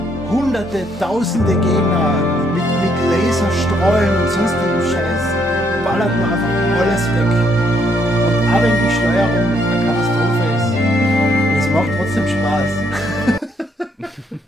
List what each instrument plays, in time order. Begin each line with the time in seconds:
Already playing: double bass section F1, cello section F2, harp F3 D4 F4 A4 G5, violin section D4 D5 F5
0.15 violin section C4, viola section D4, harp C5
0.37 violin section D4
0.57 viola section A3, violin section F4, harp D5
0.78 violin section A4
0.99 viola section C4, harp F4, violin section F4
1.20 harp F3, violin section D4
1.26 harp A3
1.31 harp C4
1.35 double bass section F1, cello section F2, french horn section D3, harp G4, clarinet G4, oboe A4, violin section C5, flute D6
1.39 timpani F2, viola section A3
1.60 viola section C4
1.79 viola section F4
1.98 viola section G4
2.17 viola section F4
2.36 viola section C4
2.54 french horn section C3, viola section A3, violin section F5, flute C6
2.76 viola section C4
2.96 viola section F4, violin section E5
3.18 viola section G4
3.38 viola section F4, violin section D5
3.59 viola section C4
3.77 french horn section F3, viola section A3, flute F6
3.99 viola section C4
4.17 viola section F4
4.37 viola section G4
4.55 viola section F4
4.75 viola section C4
4.92 french horn section G3, viola section A3, violin section C5, flute G6
5.13 viola section C4
5.33 viola section F4
5.52 viola section G4
5.71 viola section F4
5.89 harp A#2, viola section C4
5.94 harp A#3
5.98 harp D4
6.03 double bass section A#1, cello section A#2, french horn section G3, clarinet D4, harp F4, oboe A#4, violin section D5, flute G6
6.08 viola section F3 A#3, violin section D5
6.27 viola section A#3
6.44 viola section D4, violin section F5
6.65 viola section F4
6.83 viola section D4, violin section E5
7.03 viola section A#3
7.20 french horn section F3, viola section F3, violin section D5, flute F6
7.42 viola section A#3
7.60 viola section D4
7.81 viola section F4
8.02 viola section D4
8.22 viola section A#3
8.41 viola section F3, french horn section A#3, flute A#6
8.61 viola section A#3
8.79 viola section D4
8.98 viola section F4
9.16 french horn section A3, viola section D4, flute A6
9.34 french horn section G3, viola section A#3, flute G6
9.54 french horn section F3, viola section F3, violin section F5, flute F6
9.74 viola section A#3
9.93 viola section D4, violin section G5
10.15 viola section F4
10.35 viola section D4, violin section F5
10.56 harp G2, viola section A#3
10.62 harp A3
10.67 harp D4
10.71 french horn section C4, clarinet D4, harp G4, violin section D5 E5, flute C7
10.76 double bass section G1, cello section G2, viola section A3, oboe A4
10.96 viola section A#3
11.13 viola section D4, violin section D5
11.34 viola section G4
11.51 viola section D4, violin section C5
11.71 viola section A#3
11.88 french horn section A#2, viola section A3, clarinet D4, oboe A4, violin section D5, flute A#6
12.08 viola section A#3
12.26 viola section D4
12.45 viola section G4
12.63 viola section D4
12.81 viola section A#3
12.97 viola section A3, clarinet D4, french horn section A4, oboe A4, violin section E5, flute A6
13.18 viola section A#3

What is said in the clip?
hunderte, tausende Gegner mit, mit Laserstrahlen und sonstigem Scheiß ballert man mhm. einfach alles weg. Und auch wenn die Steuerung eine Katastrophe ist, es macht trotzdem Spaß.